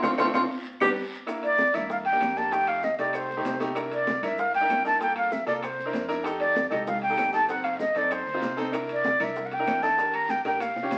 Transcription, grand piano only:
0.02 0.13 A3 medium
0.02 0.13 C4 loud
0.02 0.13 D4 loud
0.18 0.28 A3 loud
0.18 0.28 C4 loud
0.18 0.28 D4 loud
0.34 0.44 A3 medium
0.34 0.44 C4 medium
0.34 0.44 D4 loud
0.81 0.91 G3 loud
0.81 0.91 B3 loud
0.81 0.91 D4 loud
1.26 1.60 A#3 medium
1.26 1.60 D4 medium
1.26 1.60 E4 medium
1.74 2.01 A#3 medium
1.74 2.01 D4 medium
1.74 2.01 E4 medium
2.12 2.29 A#3 medium
2.12 2.29 D4 medium
2.12 2.29 G4 medium
2.36 2.47 A#3 medium
2.36 2.47 D4 medium
2.36 2.47 G4 medium
2.51 2.84 A3 medium
2.51 2.84 D#4 medium
2.51 2.85 G4 medium
2.99 3.26 A3 medium
2.99 3.26 D#4 medium
2.99 3.26 G4 medium
3.37 3.54 A3 medium
3.37 3.53 D#4 medium
3.37 3.54 G4 medium
3.59 3.71 A3 medium
3.59 3.71 D#4 medium
3.59 3.71 G4 medium
3.75 4.08 D4 medium
3.75 4.08 E4 medium
3.75 4.08 A#4 medium
4.23 4.50 D4 medium
4.23 4.50 E4 medium
4.23 4.50 A#4 medium
4.61 4.78 D4 medium
4.61 4.78 E4 medium
4.61 4.78 A#4 medium
4.85 4.96 D4 medium
4.85 4.96 E4 medium
4.85 4.96 A#4 medium
5.00 5.33 A#3 medium
5.00 5.33 F4 medium
5.00 5.33 A4 medium
5.46 5.63 A#3 medium
5.46 5.62 F4 medium
5.46 5.62 A4 medium
5.85 6.02 D4 medium
5.85 6.02 E4 medium
5.85 6.02 A#4 medium
6.08 6.20 D4 medium
6.08 6.20 E4 medium
6.08 6.20 A#4 loud
6.24 6.57 D#4 medium
6.24 6.57 G4 medium
6.24 6.57 A4 medium
6.70 6.98 D#4 medium
6.70 6.98 G4 medium
6.70 6.98 A4 medium
7.09 7.26 D#4 medium
7.09 7.27 G4 medium
7.09 7.27 A4 medium
7.32 7.44 D#4 medium
7.32 7.44 G4 medium
7.32 7.44 A4 medium
7.48 7.82 C4 medium
7.48 7.82 D#4 medium
7.48 7.82 A4 medium
7.95 8.23 C4 medium
7.95 8.23 D#4 medium
7.95 8.23 A4 medium
8.34 8.51 C4 medium
8.34 8.51 D#4 medium
8.34 8.51 F4 medium
8.57 8.68 C4 medium
8.57 8.69 D#4 medium
8.57 8.69 A4 loud
8.72 9.05 D4 medium
8.72 9.06 E4 medium
8.72 9.06 A#4 medium
9.19 9.47 D4 medium
9.19 9.47 E4 medium
9.19 9.48 A#4 medium
9.59 9.76 D4 medium
9.59 9.76 E4 medium
9.59 9.76 A#4 medium
9.83 9.94 D4 medium
9.83 9.94 E4 medium
9.83 9.94 A4 medium
9.99 10.31 D4 medium
9.99 10.31 G4 medium
9.99 10.31 A#4 medium
10.45 10.61 D4 medium
10.45 10.61 G4 medium
10.45 10.61 A#4 medium
10.83 10.98 C#4 medium
10.83 10.98 F4 medium
10.83 10.98 G4 medium

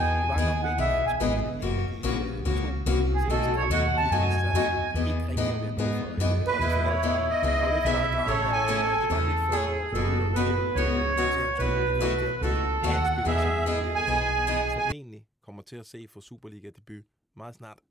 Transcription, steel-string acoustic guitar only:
0.00 0.18 E3 medium
0.00 0.19 B3 medium
0.00 0.19 D#4 medium
0.00 0.19 G#4 medium
0.38 0.49 E3 medium
0.38 0.49 B3 medium
0.38 0.50 D#4 medium
0.38 0.50 G#4 loud
0.78 1.01 E3 medium
0.78 1.01 B3 medium
0.78 1.01 D#4 medium
0.78 1.01 G#4 medium
1.20 1.32 E3 medium
1.20 1.32 B3 medium
1.20 1.33 D#4 loud
1.20 1.33 G#4 medium
1.62 1.84 C#3 medium
1.62 1.84 E3 medium
1.62 1.84 A#3 medium
1.62 1.85 C#4 medium
1.62 1.85 F#4 medium
2.03 2.15 C#3 medium
2.03 2.16 E3 loud
2.03 2.16 A#3 medium
2.03 2.16 C#4 medium
2.03 2.16 F#4 loud
2.45 2.67 C#3 medium
2.45 2.67 E3 medium
2.45 2.67 A#3 medium
2.45 2.68 C#4 medium
2.45 2.68 F#4 medium
2.86 2.98 C#3 medium
2.86 2.99 E3 medium
2.86 2.98 A#3 loud
2.86 2.99 C#4 medium
2.86 2.99 F#4 loud
3.30 3.51 B2 medium
3.30 3.51 F#3 medium
3.30 3.51 A3 medium
3.30 3.51 D#4 medium
3.30 3.52 F#4 medium
3.71 3.82 B2 medium
3.71 3.82 F#3 medium
3.71 3.82 A3 medium
3.71 3.82 D#4 loud
3.71 3.82 F#4 loud
4.12 4.34 B2 medium
4.12 4.34 F#3 medium
4.12 4.34 A3 medium
4.12 4.34 D#4 medium
4.12 4.34 F#4 medium
4.55 4.66 B2 medium
4.55 4.66 F#3 medium
4.55 4.66 A3 medium
4.55 4.66 D#4 loud
4.55 4.66 F#4 loud
4.95 5.17 E3 medium
4.95 5.17 B3 medium
4.95 5.17 D#4 medium
4.95 5.18 G#4 medium
5.37 5.48 E3 medium
5.37 5.49 B3 loud
5.37 5.48 D#4 medium
5.37 5.49 G#4 loud
5.78 6.00 E3 medium
5.78 6.00 B3 medium
5.78 6.00 D#4 medium
5.78 6.00 G#4 medium
6.20 6.31 E3 medium
6.20 6.31 B3 loud
6.20 6.32 D#4 loud
6.20 6.32 G#4 loud
6.61 6.83 E3 medium
6.61 6.83 B3 medium
6.61 6.83 D#4 medium
6.61 6.84 G#4 medium
7.03 7.14 E3 medium
7.03 7.15 B3 medium
7.03 7.15 D#4 medium
7.03 7.14 G#4 medium
7.43 7.65 E3 medium
7.43 7.66 B3 medium
7.43 7.66 D#4 medium
7.43 7.66 G#4 medium
7.86 7.97 E3 medium
7.86 7.97 B3 medium
7.86 7.98 D#4 medium
7.86 7.98 G#4 medium
8.28 8.49 C#3 medium
8.28 8.49 E3 medium
8.28 8.50 A3 medium
8.28 8.50 C#4 medium
8.28 8.50 G#4 medium
8.68 8.80 C#3 medium
8.68 8.80 E3 medium
8.68 8.80 A3 loud
8.68 8.80 C#4 medium
8.68 8.80 G#4 medium
9.10 9.32 C#3 medium
9.10 9.32 E3 medium
9.10 9.32 A3 medium
9.10 9.32 C#4 medium
9.10 9.33 G#4 medium
9.52 9.63 C#3 medium
9.52 9.63 E3 medium
9.52 9.64 A3 medium
9.52 9.64 C#4 loud
9.52 9.64 G#4 medium
9.95 10.16 B2 medium
9.95 10.16 E3 medium
9.95 10.16 B3 medium
9.95 10.16 C#4 medium
9.95 10.16 F#4 medium
10.36 10.47 B2 medium
10.36 10.47 E3 medium
10.36 10.47 B3 loud
10.36 10.47 C#4 medium
10.36 10.47 F#4 loud
10.77 10.99 B2 medium
10.77 10.99 E3 medium
10.77 10.99 B3 medium
10.77 10.99 C#4 medium
10.77 10.99 F#4 medium
11.17 11.29 B2 medium
11.17 11.29 E3 medium
11.17 11.29 B3 medium
11.17 11.29 C#4 medium
11.17 11.30 F#4 medium
11.60 11.81 B2 medium
11.60 11.81 E3 medium
11.60 11.81 A3 medium
11.60 11.82 E4 medium
11.60 11.82 F#4 medium
12.01 12.12 B2 medium
12.01 12.13 E3 medium
12.01 12.13 A3 medium
12.01 12.13 E4 medium
12.01 12.13 F#4 medium
12.43 12.64 B2 medium
12.43 12.64 E3 medium
12.43 12.65 A3 medium
12.43 12.64 E4 medium
12.43 12.65 F#4 medium
12.84 12.95 B2 medium
12.84 12.95 E3 medium
12.84 12.95 A3 medium
12.84 12.95 E4 loud
12.84 12.95 F#4 medium
13.25 13.47 E3 medium
13.25 13.47 B3 medium
13.25 13.47 D#4 medium
13.25 13.47 G#4 medium
13.66 13.78 E3 medium
13.66 13.78 B3 medium
13.66 13.78 D#4 medium
13.66 13.78 G#4 medium
14.07 14.29 E3 medium
14.07 14.29 B3 medium
14.07 14.29 D#4 medium
14.07 14.30 G#4 medium
14.47 14.59 E3 medium
14.47 14.60 B3 medium
14.47 14.60 D#4 loud
14.47 14.60 G#4 medium

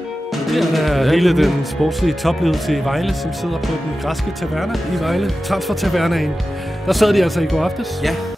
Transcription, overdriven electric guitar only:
0.87 1.43 C#3 medium
0.87 1.40 G#3 medium
0.87 1.43 C#4 medium
0.87 1.43 F4 medium
0.87 1.43 G#4 medium
1.41 1.70 G#3 soft
1.41 1.71 C#4 medium
1.41 1.71 F4 medium
1.41 1.69 G#4 medium
1.70 1.98 C#4 soft
1.70 1.98 F4 soft
1.70 1.98 G#4 soft
1.98 2.53 C#3 medium
1.98 2.52 G#3 medium
1.98 2.54 C#4 medium
1.98 2.54 F4 medium
1.98 2.54 G#4 medium
2.53 2.81 G#3 medium
2.53 2.81 C#4 medium
2.53 2.81 F4 medium
2.53 2.79 G#4 medium
2.80 3.09 C#4 soft
2.80 3.09 F4 soft
2.80 3.08 G#4 medium
3.09 3.64 C#3 medium
3.09 3.61 G#3 medium
3.09 3.64 C#4 medium
3.09 3.64 F4 medium
3.09 3.64 G#4 medium
3.62 4.18 G#3 medium
3.62 4.19 C#4 medium
3.62 4.19 F4 medium
3.62 4.19 G#4 medium
4.18 4.74 C#3 medium
4.18 4.73 G#3 medium
4.18 4.75 C#4 medium
4.18 4.74 F4 medium
4.18 4.75 G#4 medium
4.74 5.02 G#3 medium
4.74 5.02 C#4 medium
4.74 5.01 F4 medium
4.74 4.99 G#4 medium
5.01 5.28 C#4 soft
5.01 5.30 F4 soft
5.01 5.29 G#4 soft
5.28 5.84 F#2 medium
5.28 5.84 C#3 medium
5.28 5.82 F#3 medium
5.28 5.85 C#4 medium
5.28 5.85 F#4 medium
5.28 5.85 A#4 medium
5.84 6.12 F#3 soft
5.84 6.12 C#4 medium
5.84 6.13 F#4 medium
5.84 6.12 A#4 medium
6.13 6.40 F#3 soft
6.13 6.40 C#4 soft
6.13 6.41 F#4 soft
6.13 6.40 A#4 medium
6.40 6.95 F#2 medium
6.40 6.95 C#3 medium
6.40 6.94 F#3 medium
6.40 6.96 C#4 medium
6.40 6.96 F#4 medium
6.40 6.96 A#4 medium
6.95 7.23 F#3 soft
6.95 7.23 C#4 medium
6.95 7.22 F#4 medium
6.95 7.22 A#4 medium
7.23 7.51 F#3 soft
7.23 7.51 C#4 soft
7.23 7.50 F#4 soft
7.23 7.50 A#4 soft
7.51 8.05 F#2 medium
7.51 8.05 C#3 medium
7.51 8.05 F#3 medium
7.51 8.07 C#4 medium
7.51 8.06 F#4 medium
7.51 8.06 A#4 medium
8.06 8.35 F#3 medium
8.06 8.35 C#4 medium
8.06 8.35 F#4 medium
8.06 8.35 A#4 medium

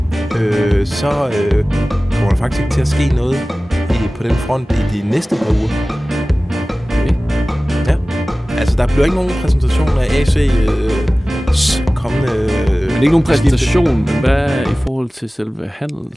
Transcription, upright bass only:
0.00 0.26 D#2 loud
0.32 0.73 A#1 loud
0.72 0.93 F2 loud
0.93 1.09 D#2 loud
1.12 1.45 F2 medium
1.51 1.85 G1 loud
1.91 2.09 F1 loud
2.12 2.28 A1 medium
2.31 2.49 A#1 loud
2.53 2.71 A1 medium
2.71 3.05 D2 medium
3.11 3.50 D#2 loud
3.50 3.68 F2 loud
3.71 3.88 E2 medium
3.91 4.05 F1 loud
4.31 4.45 F1 medium
4.70 4.84 G1 loud
5.50 5.84 A#1 loud
5.89 6.23 D2 medium
6.30 6.64 F2 loud
6.70 6.87 A#1 loud
6.91 7.07 A1 loud
7.09 7.43 A#1 loud
7.49 7.83 D2 loud
7.88 8.22 F2 loud
8.29 8.47 A#1 loud
8.50 8.66 C2 medium
8.68 9.02 F1 loud
9.09 9.43 A1 medium
9.48 9.82 C2 loud
9.88 10.06 F1 loud
10.09 10.25 E1 loud
10.28 10.62 F1 loud
10.68 11.08 A1 medium
11.08 11.42 C2 loud
11.47 11.65 D2 loud
11.68 11.84 A1 loud
11.88 12.22 A#1 loud
12.27 12.67 C2 medium
12.67 13.01 A#1 loud
13.06 13.24 A1 loud
13.28 13.44 A1 medium
13.47 13.81 A#1 loud
13.88 14.21 D2 medium
14.27 14.68 F2 loud
14.66 14.84 C2 loud

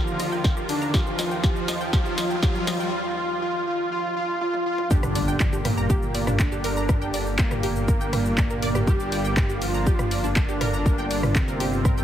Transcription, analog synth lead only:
0.00 0.69 F4 loud
0.69 0.92 D4 medium
0.94 1.42 F4 loud
1.43 1.91 F4 loud
1.93 2.41 F4 loud
2.43 2.90 F4 loud
2.92 3.15 F4 loud
3.17 3.40 F4 loud
3.42 3.65 F4 loud
3.67 3.90 F4 loud
3.92 4.14 F4 loud
4.16 4.39 F4 loud
4.41 4.64 F4 loud
4.66 4.89 F4 loud
4.91 5.55 D4 loud
5.65 6.41 A#3 loud
6.39 7.29 D4 loud
7.39 8.89 A#3 loud
8.87 9.63 G4 loud
9.62 10.26 F4 loud
10.36 11.37 D4 loud
11.35 12.04 C4 loud

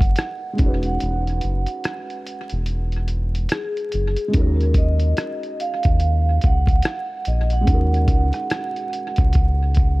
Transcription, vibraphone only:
0.00 0.84 F#5 medium
0.85 2.47 F#5 medium
3.52 4.31 G#4 medium
4.36 4.78 A#4 medium
4.78 5.63 D#5 loud
5.61 6.46 F5 loud
6.44 7.23 F#5 loud
7.28 7.53 D#5 medium
7.53 9.98 F#5 medium

